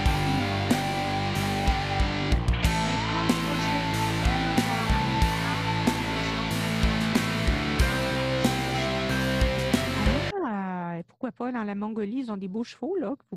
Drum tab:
CC |----------------|x---------------|----------------|----------------|
HH |o---o---o-------|----o---o---o---|o---o---o---o---|o---o---o---o---|
SD |----o-----------|----o-------o---|----o------oo---|----o------oo---|
BD |o---------o-o-oo|o---------o---o-|o---------o---o-|o---------o---o-|